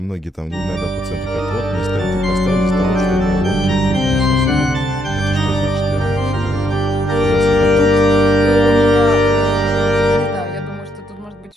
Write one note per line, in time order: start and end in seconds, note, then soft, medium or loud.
0.52 1.95 G1 medium
0.52 1.95 G2 medium
0.52 0.74 A#5 medium
0.77 0.99 D6 medium
1.02 1.24 D5 medium
1.26 1.37 D4 medium
1.26 1.48 A#4 medium
1.37 1.48 D#4 soft
1.49 1.61 D4 medium
1.49 1.71 A4 medium
1.62 1.73 D3 medium
1.74 1.95 A#4 medium
1.98 3.40 F#1 medium
1.98 3.40 F#2 medium
1.98 2.21 A5 medium
2.23 2.45 C6 loud
2.47 2.69 D5 medium
2.71 2.82 D4 medium
2.71 2.93 A4 medium
2.83 2.94 D#4 medium
2.95 3.06 D4 medium
2.95 3.16 G4 medium
3.07 3.18 F#3 medium
3.21 3.41 A4 medium
3.44 3.93 G1 loud
3.44 3.93 G2 loud
3.44 3.66 G5 medium
3.68 3.90 A#5 loud
3.94 4.46 C2 loud
3.94 4.46 C3 loud
3.94 4.18 G5 loud
4.19 4.43 C6 loud
4.47 4.59 D2 loud
4.47 4.59 D3 loud
4.47 4.73 F#5 medium
4.75 5.00 A5 loud
5.05 7.05 G1 medium
5.05 7.05 G2 medium
5.05 5.32 G5 medium
5.20 5.34 D4 medium
5.35 5.49 D#4 medium
5.35 5.64 A#5 loud
5.51 5.66 D4 medium
5.67 5.97 D5 medium
5.84 5.99 D4 medium
6.00 6.16 A#3 medium
6.00 6.31 G4 medium
6.17 6.32 C4 medium
6.33 6.50 A#3 medium
6.33 6.65 F4 medium
6.52 6.69 D3 medium
6.70 6.88 D4 medium
6.70 7.03 G4 medium
7.09 10.15 G1 medium
7.09 10.15 G2 medium
7.09 10.16 D3 medium
7.09 10.16 A#3 medium
7.09 10.15 D4 medium
7.09 10.15 G4 medium
7.09 10.15 A#4 medium